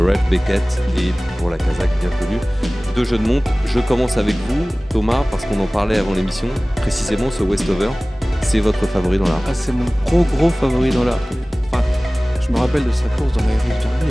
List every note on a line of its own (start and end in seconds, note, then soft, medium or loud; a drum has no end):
0.00 0.13 B1 loud
0.05 0.08 D#5 medium
0.15 0.44 B1 medium
0.15 0.44 C4 medium
0.15 0.43 F#4 medium
0.15 0.18 F#4 medium
0.15 0.43 A4 medium
0.15 0.43 B4 medium
0.15 0.43 F#5 loud
0.15 0.44 F#5 loud
0.15 0.41 F#5 loud
0.15 kick loud
0.15 closed hi-hat medium
0.26 0.31 B4 medium
0.36 0.39 D#5 loud
0.36 closed hi-hat medium
0.46 0.75 B1 loud
0.46 0.74 C4 loud
0.46 0.74 F#4 medium
0.46 0.74 A4 medium
0.46 0.74 B4 medium
0.46 0.51 C5 medium
0.46 0.72 D#5 loud
0.46 0.74 F#5 loud
0.56 0.59 F#4 medium
0.56 closed hi-hat medium
0.67 0.70 D#5 medium
0.77 1.16 B1 loud
0.77 1.16 C4 medium
0.77 1.16 F#4 medium
0.77 0.80 F#4 medium
0.77 1.16 A4 medium
0.77 1.16 B4 medium
0.77 1.72 B4 medium
0.77 1.16 D#5 medium
0.77 closed hi-hat medium
0.87 0.93 B4 medium
0.87 snare soft
0.98 1.01 D#5 loud
0.98 snare loud
0.98 closed hi-hat medium
1.08 1.13 C5 medium
1.18 1.27 B1 loud
1.18 1.26 C4 loud
1.18 1.26 F#4 medium
1.18 1.22 F#4 medium
1.18 1.26 A4 medium
1.18 1.26 B4 medium
1.18 1.26 F#5 loud
1.18 closed hi-hat medium
1.29 1.35 B1 loud
1.29 1.37 C4 medium
1.29 1.37 F#4 medium
1.29 1.37 A4 medium
1.29 1.37 B4 medium
1.29 1.32 D#5 medium
1.29 1.37 A5 loud
1.39 1.42 F#4 medium
1.39 kick medium
1.39 closed hi-hat medium
1.50 1.55 B4 medium
1.59 1.68 B1 medium
1.59 1.68 C4 loud
1.59 1.68 F#4 medium
1.59 1.68 A4 medium
1.59 1.68 B4 medium
1.59 1.63 D#5 loud
1.59 1.68 F#5 loud
1.59 kick loud
1.59 closed hi-hat medium
1.70 1.78 B1 medium
1.70 1.78 C4 medium
1.70 1.78 F#4 medium
1.70 1.78 A4 medium
1.70 1.78 B4 medium
1.70 1.75 C5 medium
1.70 1.78 A5 loud
1.80 2.09 G1 loud
1.80 2.09 B3 medium
1.80 2.09 F#4 medium
1.80 1.84 F#4 medium
1.80 2.09 G4 medium
1.80 2.09 A4 medium
1.80 2.09 D5 loud
1.80 2.07 D5 loud
1.80 2.09 D5 loud
1.80 kick loud
1.80 closed hi-hat medium
1.91 1.96 A4 medium
2.01 2.04 D5 loud
2.01 closed hi-hat medium
2.11 2.40 G1 loud
2.11 2.40 B3 medium
2.11 2.40 F#4 medium
2.11 2.40 G4 medium
2.11 2.40 A4 medium
2.11 2.17 B4 medium
2.11 2.40 D5 medium
2.11 2.38 D5 medium
2.22 2.25 F#4 medium
2.22 closed hi-hat medium
2.32 2.35 G4 medium
2.42 2.82 G1 loud
2.42 2.81 B3 medium
2.42 2.81 F#4 medium
2.42 2.46 F#4 medium
2.42 2.81 G4 medium
2.42 2.81 A4 medium
2.42 2.81 B4 loud
2.42 3.38 B4 medium
2.42 kick medium
2.42 closed hi-hat medium
2.53 2.58 A4 medium
2.63 2.66 D5 loud
2.63 snare loud
2.63 closed hi-hat medium
2.74 2.79 B4 medium
2.84 3.23 G1 loud
2.84 3.23 B3 loud
2.84 2.87 F#4 medium
2.84 3.23 F#4 medium
2.84 3.23 G4 medium
2.84 3.23 A4 medium
2.84 3.23 D5 loud
2.84 closed hi-hat medium
2.94 2.97 G4 medium
3.04 3.08 F#4 medium
3.04 closed hi-hat medium
3.15 3.20 A4 medium
3.25 3.44 G1 medium
3.25 3.39 B3 medium
3.25 3.39 F#4 medium
3.25 3.39 G4 medium
3.25 3.39 A4 medium
3.25 3.28 D5 loud
3.25 3.39 F#5 medium
3.25 kick loud
3.25 closed hi-hat medium
3.36 3.41 B4 medium
3.46 3.75 G1 loud
3.46 3.75 B3 loud
3.46 3.49 F#4 medium
3.46 3.75 F#4 medium
3.46 3.75 G4 medium
3.46 3.75 A4 medium
3.46 3.75 E5 loud
3.46 3.72 F#5 loud
3.46 kick loud
3.46 closed hi-hat medium
3.56 3.60 G4 medium
3.67 3.70 F#4 medium
3.67 closed hi-hat medium
3.77 4.06 G1 loud
3.77 4.05 B3 loud
3.77 4.06 F#4 medium
3.77 4.06 G4 medium
3.77 3.82 A4 medium
3.77 4.06 A4 medium
3.77 4.05 E5 loud
3.77 4.06 E5 loud
3.77 4.03 F#5 loud
3.87 3.90 D5 loud
3.87 closed hi-hat medium
3.98 4.03 B4 medium
4.08 4.47 G1 loud
4.08 4.47 B3 medium
4.08 4.11 F#4 medium
4.08 4.47 F#4 medium
4.08 4.47 G4 medium
4.08 4.47 A4 medium
4.08 4.47 D5 medium
4.08 5.03 E5 medium
4.08 closed hi-hat medium
4.19 4.22 G4 medium
4.19 snare soft
4.29 4.32 F#4 medium
4.29 snare loud
4.29 closed hi-hat medium
4.39 4.44 A4 medium
4.49 4.61 G1 loud
4.49 4.64 B3 medium
4.49 4.64 F#4 medium
4.49 4.64 G4 medium
4.49 4.64 A4 medium
4.49 4.53 D5 loud
4.49 4.63 E5 medium
4.49 4.64 E5 medium
4.49 closed hi-hat medium
4.60 4.65 B4 medium
4.70 4.73 F#4 medium
4.70 kick medium
4.70 closed hi-hat medium
4.81 4.84 G4 medium
4.91 4.94 E4 medium
4.91 kick loud
4.91 closed hi-hat medium
5.01 5.06 A4 medium
5.11 5.41 D1 loud
5.11 5.40 C4 medium
5.11 5.40 E4 medium
5.11 5.40 F#4 medium
5.11 5.40 A4 medium
5.11 5.40 D5 loud
5.11 5.15 D5 loud
5.11 5.40 D5 loud
5.11 5.38 E5 loud
5.11 kick loud
5.11 closed hi-hat medium
5.22 5.27 C5 medium
5.32 5.35 E4 medium
5.32 closed hi-hat medium
5.42 5.71 D1 loud
5.42 5.71 C4 medium
5.42 5.71 E4 medium
5.42 5.46 F#4 medium
5.42 5.71 F#4 medium
5.42 5.71 A4 medium
5.42 5.71 D5 medium
5.42 5.69 E5 loud
5.53 5.56 E4 medium
5.53 closed hi-hat medium
5.64 5.69 A4 medium
5.73 6.13 D1 loud
5.73 6.12 C4 medium
5.73 6.12 E4 medium
5.73 6.12 F#4 medium
5.73 6.12 A4 medium
5.73 6.12 C5 loud
5.73 6.12 C5 medium
5.73 6.69 D5 medium
5.73 5.77 D5 loud
5.73 kick medium
5.73 closed hi-hat medium
5.84 5.89 C5 medium
5.94 5.97 E4 medium
5.94 snare loud
5.94 closed hi-hat medium
6.05 6.08 F#4 medium
6.15 6.54 D1 loud
6.15 6.54 C4 loud
6.15 6.18 E4 medium
6.15 6.54 E4 medium
6.15 6.54 F#4 medium
6.15 6.54 A4 medium
6.15 6.54 D5 loud
6.15 closed hi-hat medium
6.25 6.31 A4 medium
6.36 6.39 D5 loud
6.36 closed hi-hat medium
6.46 6.51 C5 medium
6.56 6.75 D1 loud
6.56 6.70 C4 medium
6.56 6.59 E4 medium
6.56 6.70 E4 medium
6.56 6.70 F#4 medium
6.56 6.70 A4 medium
6.56 6.70 F#5 medium
6.56 kick loud
6.56 closed hi-hat medium
6.67 6.70 F#4 medium
6.77 7.06 D1 loud
6.77 7.06 C4 medium
6.77 6.80 E4 medium
6.77 7.06 E4 medium
6.77 7.06 F#4 medium
6.77 7.06 A4 medium
6.77 7.03 D5 loud
6.77 7.06 E5 loud
6.77 kick loud
6.77 closed hi-hat medium
6.88 6.93 A4 medium
6.98 7.01 D5 loud
6.98 closed hi-hat medium
7.08 7.37 D1 loud
7.08 7.37 C4 loud
7.08 7.37 E4 medium
7.08 7.37 F#4 medium
7.08 7.37 A4 medium
7.08 7.34 B4 loud
7.08 7.13 C5 medium
7.08 7.37 E5 loud
7.18 7.21 E4 medium
7.18 closed hi-hat medium
7.29 7.32 F#4 medium
7.39 7.78 D1 loud
7.39 7.78 C4 medium
7.39 7.42 E4 medium
7.39 7.78 E4 medium
7.39 8.34 F#4 medium
7.39 7.78 F#4 medium
7.39 7.78 A4 medium
7.39 7.78 D5 medium
7.39 kick medium
7.39 closed hi-hat medium
7.50 7.55 A4 medium
7.50 snare soft
7.60 7.63 D5 loud
7.60 snare loud
7.60 closed hi-hat medium
7.70 7.75 C5 medium
7.80 7.89 D1 loud
7.80 7.88 C4 loud
7.80 7.88 E4 medium
7.80 7.88 F#4 loud
7.80 7.88 A4 medium
7.80 7.86 C5 medium
7.80 7.88 E5 loud
7.80 closed hi-hat medium
7.91 7.97 D1 loud
7.91 8.00 C4 medium
7.91 8.00 E4 medium
7.91 8.00 F#4 medium
7.91 7.94 A4 medium
7.91 8.00 A4 medium
7.91 7.99 F#5 loud
7.91 8.00 F#5 loud
8.01 8.06 C5 medium
8.01 kick medium
8.01 closed hi-hat medium
8.12 8.17 E4 medium
8.22 8.30 D1 loud
8.22 8.30 C4 loud
8.22 8.30 E4 medium
8.22 8.30 F#4 medium
8.22 8.30 A4 medium
8.22 8.30 D5 medium
8.22 8.30 E5 loud
8.22 kick loud
8.22 closed hi-hat medium
8.32 8.40 D2 loud
8.32 8.40 C4 medium
8.32 8.40 E4 medium
8.32 8.40 F#4 medium
8.32 8.37 A4 loud
8.32 8.40 A4 medium
8.32 8.40 F#5 loud
8.42 8.72 G1 loud
8.42 8.71 B3 medium
8.42 8.46 F#4 medium
8.42 8.71 F#4 medium
8.42 8.71 G4 medium
8.42 8.71 A4 medium
8.42 8.71 D5 loud
8.42 8.69 D5 loud
8.42 8.71 D5 loud
8.42 kick loud
8.42 closed hi-hat medium
8.42 crash soft
8.53 8.58 A4 medium
8.63 8.66 D5 loud
8.63 closed hi-hat medium
8.74 9.02 G1 loud
8.74 9.02 B3 medium
8.74 9.02 F#4 medium
8.74 9.02 G4 medium
8.74 9.02 A4 medium
8.74 8.79 B4 medium
8.74 9.02 D5 medium
8.74 9.00 D5 medium
8.74 9.02 D5 medium
8.84 8.87 F#4 medium
8.84 closed hi-hat medium
8.94 8.97 G4 medium
9.04 9.44 G1 loud
9.04 9.44 B3 medium
9.04 9.43 F#4 medium
9.04 9.08 F#4 medium
9.04 9.43 G4 medium
9.04 9.43 A4 medium
9.04 10.00 B4 medium
9.04 9.43 B4 loud
9.04 9.43 B4 medium
9.04 kick medium
9.04 closed hi-hat medium
9.15 9.20 A4 medium
9.25 9.28 D5 loud
9.25 snare loud
9.25 closed hi-hat medium
9.36 9.41 B4 medium
9.46 9.85 G1 loud
9.46 9.85 B3 loud
9.46 9.49 F#4 medium
9.46 9.85 F#4 medium
9.46 9.85 G4 medium
9.46 9.85 A4 medium
9.46 9.85 D5 loud
9.46 closed hi-hat medium
9.56 9.60 G4 medium
9.67 9.70 F#4 medium
9.67 closed hi-hat medium
9.77 9.82 A4 medium
9.87 10.06 G1 medium
9.87 10.01 B3 medium
9.87 10.01 F#4 medium
9.87 10.01 G4 medium
9.87 10.01 A4 medium
9.87 9.91 D5 loud
9.87 10.01 F#5 medium
9.87 kick loud
9.87 closed hi-hat medium
9.98 10.03 B4 medium
10.08 10.37 G1 loud
10.08 10.37 B3 medium
10.08 10.11 F#4 medium
10.08 10.37 F#4 medium
10.08 10.37 G4 medium
10.08 10.37 A4 medium
10.08 10.37 E5 loud
10.08 10.34 F#5 loud
10.08 kick loud
10.08 closed hi-hat medium
10.08 crash soft
10.19 10.22 G4 medium
10.29 10.32 F#4 medium
10.29 closed hi-hat medium
10.39 10.68 G1 loud
10.39 10.68 B3 loud
10.39 10.68 F#4 medium
10.39 10.68 G4 medium
10.39 10.44 A4 medium
10.39 10.68 A4 medium
10.39 10.68 E5 loud
10.39 10.65 F#5 medium
10.49 10.53 D5 loud
10.49 closed hi-hat medium
10.60 10.65 B4 medium
10.70 11.09 G1 loud
10.70 11.09 B3 medium
10.70 11.09 F#4 medium
10.70 10.73 F#4 medium
10.70 11.09 G4 medium
10.70 11.09 A4 medium
10.70 11.09 D5 medium
10.70 11.65 E5 medium
10.70 closed hi-hat medium
10.81 10.84 G4 medium
10.81 snare soft
10.91 10.94 F#4 medium
10.91 snare loud
10.91 closed hi-hat medium
11.01 11.06 A4 medium
11.11 11.24 G1 loud
11.11 11.26 B3 medium
11.11 11.26 F#4 medium
11.11 11.26 G4 medium
11.11 11.26 A4 medium
11.11 11.15 D5 loud
11.11 11.26 E5 medium
11.11 closed hi-hat medium
11.22 11.27 B4 medium
11.32 11.35 F#4 medium
11.32 kick medium
11.32 closed hi-hat medium
11.43 11.46 G4 medium
11.53 11.56 F#4 medium
11.53 kick loud
11.53 closed hi-hat medium
11.63 11.69 A4 medium
11.73 12.03 B1 loud
11.73 12.02 C4 medium
11.73 12.02 F#4 medium
11.73 12.02 A4 medium
11.73 12.02 B4 medium
11.73 12.02 D#5 loud
11.73 12.00 D#5 loud
11.73 11.77 D#5 loud
11.73 12.02 D#5 loud
11.73 kick loud
11.73 closed hi-hat medium
11.73 crash soft
11.84 11.89 C5 medium
11.94 11.97 F#4 medium
11.94 closed hi-hat medium
12.05 12.33 B1 loud
12.05 12.33 C4 medium
12.05 12.33 F#4 medium
12.05 12.33 A4 medium
12.05 12.08 A4 medium
12.05 12.33 B4 medium
12.05 12.33 D#5 medium
12.05 12.31 D#5 loud
12.05 12.33 D#5 medium
12.15 12.18 F#4 medium
12.15 closed hi-hat medium
12.25 12.31 B4 medium
12.35 12.75 B1 loud
12.35 12.75 C4 medium
12.35 12.74 F#4 medium
12.35 12.74 A4 medium
12.35 12.74 B4 medium
12.35 13.31 C5 medium
12.35 12.74 D#5 loud
12.35 12.39 D#5 loud
12.35 12.74 D#5 loud
12.35 kick medium
12.35 closed hi-hat medium
12.46 12.51 C5 medium
12.56 12.60 F#4 medium
12.56 snare loud
12.56 closed hi-hat medium
12.67 12.70 A4 medium
12.77 13.16 B1 loud
12.77 13.16 C4 loud
12.77 13.16 F#4 medium
12.77 12.80 F#4 medium
12.77 13.16 A4 medium
12.77 13.16 B4 medium
12.77 13.16 D#5 loud
12.77 closed hi-hat medium
12.88 12.93 B4 medium
12.97 13.01 D#5 loud
12.97 closed hi-hat medium
13.08 13.13 C5 medium
13.18 13.37 B1 medium
13.18 13.32 C4 medium
13.18 13.32 F#4 medium
13.18 13.22 F#4 medium
13.18 13.32 A4 medium
13.18 13.32 B4 medium
13.18 13.32 A5 medium
13.18 kick loud
13.18 closed hi-hat medium
13.29 13.32 A4 medium
13.39 13.68 B1 loud
13.39 13.68 C4 loud
13.39 13.68 F#4 medium
13.39 13.42 F#4 medium
13.39 13.68 A4 medium
13.39 13.68 B4 medium
13.39 13.68 F#5 loud
13.39 13.65 F#5 loud
13.39 kick loud
13.39 closed hi-hat medium
13.39 crash soft
13.50 13.55 B4 medium
13.60 13.63 D#5 loud
13.60 closed hi-hat medium
13.70 13.99 B1 loud
13.70 13.99 C4 loud
13.70 13.99 F#4 medium
13.70 13.99 A4 medium
13.70 13.99 B4 medium
13.70 13.75 C5 medium
13.70 13.96 D#5 loud
13.70 13.99 F#5 loud
13.80 13.84 F#4 medium
13.80 closed hi-hat medium
13.91 13.94 A4 medium
14.01 14.10 B1 loud
14.01 14.10 C4 medium
14.01 14.10 F#4 medium
14.01 14.04 F#4 medium
14.01 14.10 A4 medium
14.01 14.10 B4 medium
14.01 14.10 D#5 medium
14.01 closed hi-hat medium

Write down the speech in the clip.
Ralph Beckett est pour la Kazakh bien connu. Deux jeux de monte. Je commence avec vous, Thomas, parce qu'on en parlait avant l'émission. Précisément, ce Westover, c'est votre favori dans l'arc. Ah, c'est mon gros gros favori dans l'arc. Enfin, je me rappelle de sa course dans l'Irish Derby.